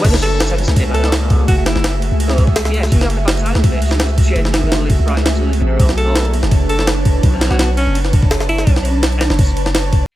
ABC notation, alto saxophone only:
X:1
M:4/4
L:1/16
Q:1/4=167
K:F#m
V:1 name="Alto saxophone"
z2 A4 z4 A2 z4 | F F E3 z8 z3 | z16 | z16 |
z2 A4 z4 A2 z4 | z3 F2 z C2 z6 E2- | E z12 z3 |]